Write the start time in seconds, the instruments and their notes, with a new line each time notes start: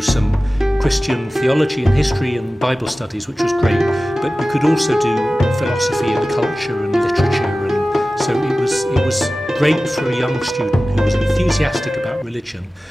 Already playing: qanun D#4 A4
0.08 upright bass G1, frame drum, darbuka dum
0.34 darbuka tek, frame drum
0.59 qanun G4, darbuka ka
0.84 darbuka tek, frame drum
1.10 qanun A4, darbuka tek, frame drum
1.35 qanun G4
1.61 darbuka ka
1.85 upright bass G1, qanun G4, frame drum, darbuka dum
2.11 darbuka tek, frame drum
2.61 darbuka tek, frame drum
2.87 darbuka tek, frame drum
3.38 clarinet F4, qanun F4, darbuka ka
3.63 clarinet G4, qanun G4, frame drum, darbuka dum
3.71 qanun F4
3.78 clarinet G4, qanun G4
3.88 darbuka tek, frame drum
4.16 clarinet G#4, qanun G#4
4.39 qanun G#4, darbuka tek, frame drum
4.64 qanun G4, clarinet G4, darbuka tek, frame drum
4.91 clarinet G#4, qanun G#4
5.15 qanun B4, darbuka ka
5.40 clarinet C5, qanun C5, frame drum, darbuka dum
5.65 clarinet B4, qanun B4, frame drum
5.92 clarinet G#4, qanun G#4
5.99 clarinet G4, qanun G#4
6.05 clarinet G#4, qanun G#4
6.15 qanun G#4, darbuka tek, frame drum
6.23 qanun G#4
6.30 qanun G#4
6.42 qanun G4, clarinet G4, darbuka tek, frame drum
6.94 qanun F4, clarinet F4, darbuka ka
7.17 clarinet G4, qanun G4, darbuka dum, frame drum
7.24 qanun G#4
7.32 clarinet G4, qanun G4
7.44 darbuka tek, frame drum
7.69 qanun G#4, clarinet G#4
7.94 clarinet G#4, qanun G#4, darbuka tek, frame drum
8.20 qanun G4, clarinet G#4, darbuka tek, frame drum
8.28 qanun G4, clarinet G4
8.34 qanun G4
8.42 qanun G4
8.50 qanun G4
8.58 qanun G4
8.71 qanun B4, darbuka ka
8.96 clarinet C5, qanun C5, darbuka dum, frame drum
9.21 clarinet D5, qanun D5, darbuka tek, frame drum
9.47 clarinet C5, qanun C5, darbuka ka
9.55 qanun C5
9.63 qanun C5
9.71 qanun C5, darbuka tek, frame drum
9.77 qanun C5
9.85 qanun C5
9.97 qanun B4, clarinet B4, darbuka tek, frame drum
10.05 qanun B4
10.12 qanun B4
10.20 qanun B4, darbuka tek
10.28 qanun B4
10.34 qanun B4, darbuka ka
10.41 qanun B4
10.48 darbuka tek
10.61 darbuka ka
10.73 upright bass G1, frame drum, darbuka dum
10.98 qanun C5, clarinet C5, darbuka tek, frame drum
11.07 qanun C5
11.14 qanun C5
11.21 qanun C5, clarinet C5
11.30 qanun C5
11.36 qanun C5
11.49 qanun D5, clarinet D5, darbuka tek, frame drum
11.75 qanun C5, clarinet C5, darbuka tek, frame drum